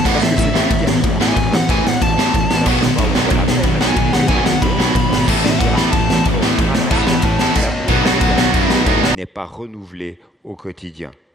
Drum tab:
CC |x-------|--------|x-------|--------|
RD |--x-x-x-|x-x-x-x-|--x-x-x-|x-x-x-x-|
SD |-o-o-o-o|-o-o-o-o|-o-o-o-o|-o-o-o-o|
BD |o-o-o-o-|o-o-o-o-|o-o-o-o-|o-o-o-o-|

CC |x-------|------x-|x-x-x-x-|
RD |--x-x-x-|x-x-x---|--------|
SD |-o-o-o-o|-o-o-o--|-o-o-o-o|
BD |o-o-o-o-|o-o-o-o-|o-o-o-o-|